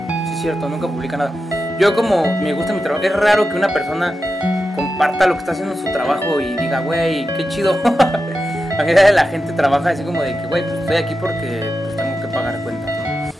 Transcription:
0.08 2.20 E3 medium
0.08 1.56 G#5 medium
0.26 0.60 E4 soft
0.43 1.51 G#4 soft
0.62 0.96 E4 soft
0.79 1.14 B3 soft
0.97 1.33 E4 soft
1.15 1.87 B3 medium
1.34 1.69 E4 soft
1.51 2.22 G#4 soft
1.51 1.89 E5 medium
1.70 2.05 E4 soft
1.88 2.23 B3 soft
1.88 2.26 C#5 medium
2.06 2.24 E4 soft
2.24 4.38 F#3 medium
2.24 2.41 E5 medium
2.42 2.77 A4 soft
2.60 2.96 C#4 medium
2.60 2.77 E5 medium
2.79 3.14 A4 soft
2.96 3.32 C#4 soft
2.96 3.30 C#5 medium
3.15 3.50 A4 soft
3.33 3.69 C#4 medium
3.33 3.70 E5 medium
3.52 3.87 A4 soft
3.69 4.05 C#4 soft
3.69 4.25 F#5 medium
3.89 4.23 A4 soft
4.06 4.41 C#4 soft
4.22 4.42 A4 soft
4.22 4.40 E5 medium
4.41 6.53 F#3 medium
4.41 4.75 F#5 medium
4.60 4.95 F#4 soft
4.78 5.86 A4 medium
4.78 5.15 A5 medium
4.96 5.31 F#4 soft
5.13 5.50 D4 soft
5.13 5.87 F#5 medium
5.32 5.68 F#4 soft
5.51 6.21 D4 medium
5.69 6.04 F#4 medium
5.86 6.56 A4 soft
5.86 6.23 E5 medium
6.05 6.39 F#4 soft
6.22 6.56 D4 soft
6.22 6.58 D5 medium
6.40 6.57 F#4 soft
6.58 6.92 E3 medium
6.58 6.90 E5 medium
6.76 7.10 C#4 soft
6.93 7.28 E3 medium
6.93 7.26 E5 medium
7.11 7.45 C#4 soft
7.29 7.63 E3 soft
7.29 7.61 C#5 medium
7.46 7.82 C#4 soft
7.64 7.98 E3 medium
7.64 8.00 C#5 medium
7.83 7.99 C#4 soft
8.00 8.68 E3 medium
8.00 8.36 D5 medium
8.18 8.35 G#4 soft
8.35 8.54 B4 soft
8.35 8.68 F#5 medium
8.55 8.71 G#4 soft
8.70 10.86 A2 medium
8.70 10.13 E5 medium
8.89 9.23 C#4 soft
9.07 10.14 E4 soft
9.25 9.60 C#4 soft
9.42 9.78 E3 soft
9.61 9.96 C#4 soft
9.79 10.51 E3 medium
9.97 10.32 C#4 soft
10.15 10.87 E4 soft
10.15 10.49 E5 medium
10.34 10.69 C#4 soft
10.52 10.88 E3 soft
10.52 10.90 C#5 medium
10.70 10.88 C#4 soft
10.88 13.02 A2 medium
10.88 11.24 E5 medium
11.25 12.66 E3 soft
11.25 11.63 E5 medium
11.61 12.32 C#4 soft
11.61 11.99 C#5 medium
11.98 12.70 E4 soft
11.98 12.32 E5 medium
12.33 13.04 C#4 soft
12.33 12.84 E5 medium
12.71 13.05 E4 soft
12.87 13.04 E5 medium
13.05 13.31 D3 medium
13.05 13.31 F#5 medium

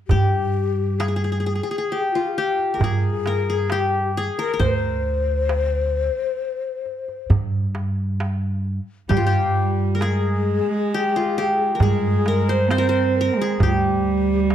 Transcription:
0.08 1.59 G2 medium
0.08 1.00 G4 medium
0.08 1.06 G4 medium
0.08 darbuka dum medium
0.99 2.14 G#4 medium
0.99 1.08 G#4 medium
0.99 darbuka tek medium
1.08 1.16 G#4 soft
1.16 1.24 G#4 medium
1.24 1.32 G#4 soft
1.32 1.40 G#4 soft
1.40 1.46 G#4 soft
1.46 1.55 G#4 medium
1.55 1.63 G#4 soft
1.63 1.71 G#4 medium
1.71 1.78 G#4 medium
1.78 1.98 G#4 medium
1.92 2.37 G4 medium
2.12 2.29 F4 medium
2.12 3.50 F4 medium
2.28 2.36 G#4 soft
2.34 2.80 G4 medium
2.34 2.90 G4 medium
2.59 darbuka ka soft
2.74 3.27 A#4 medium
2.78 4.28 G2 medium
2.78 3.72 G#4 medium
2.78 darbuka dum medium
2.84 3.49 G#4 medium
3.26 4.38 A#4 medium
3.26 darbuka tek medium
3.50 3.78 G#4 medium
3.70 4.11 G4 medium
3.70 4.23 G4 medium
3.70 darbuka tek medium
4.14 5.39 G#4 medium
4.14 darbuka ka soft
4.38 4.62 A#4 medium
4.38 4.53 A#4 medium
4.54 5.67 A#4 medium
4.59 6.08 D2 medium
4.59 7.26 C5 medium
4.59 7.31 C5 medium
4.59 darbuka dum medium
5.49 darbuka tek medium
6.86 darbuka ka soft
7.08 darbuka ka soft
7.30 8.78 G2 medium
7.30 darbuka dum medium
7.75 darbuka tek medium
8.20 darbuka tek medium
8.65 darbuka ka soft
9.08 10.58 G2 medium
9.08 9.21 G3 medium
9.08 9.26 G4 medium
9.08 9.23 G4 medium
9.08 darbuka dum medium
9.17 10.51 F4 medium
9.22 10.00 G3 medium
9.22 10.01 G4 medium
9.27 10.08 G4 medium
9.95 11.79 G#3 medium
9.95 11.08 A#4 medium
9.99 11.73 G#4 medium
9.99 11.00 G#4 medium
9.99 darbuka tek medium
10.94 11.38 G4 medium
11.16 12.51 F4 medium
11.35 11.89 G4 medium
11.35 darbuka ka soft
11.58 darbuka ka soft
11.75 11.82 A#4 medium
11.75 12.27 A#4 medium
11.79 13.28 G2 medium
11.79 12.71 G#3 loud
11.79 12.29 G#4 medium
11.79 13.04 G#4 medium
11.79 darbuka dum loud
12.26 12.78 A#4 medium
12.26 12.50 A#4 medium
12.26 darbuka tek medium
12.49 12.69 C5 medium
12.49 12.71 C5 medium
12.69 13.37 C4 medium
12.69 12.82 C5 medium
12.69 12.88 C5 medium
12.69 darbuka tek medium
12.78 13.20 A#4 medium
12.83 13.17 C5 medium
12.89 13.94 C5 medium
13.15 13.39 A#4 medium
13.15 darbuka ka soft
13.21 14.34 A#4 loud
13.36 13.60 G#3 medium
13.36 13.61 G#4 medium
13.41 13.69 G#4 medium
13.59 14.54 D2 medium
13.59 14.54 G3 medium
13.59 13.67 G4 medium
13.59 darbuka dum medium
13.63 13.76 F4 medium
13.63 14.54 G4 medium
13.74 14.54 G4 medium
14.05 darbuka ka soft
14.50 darbuka tek medium

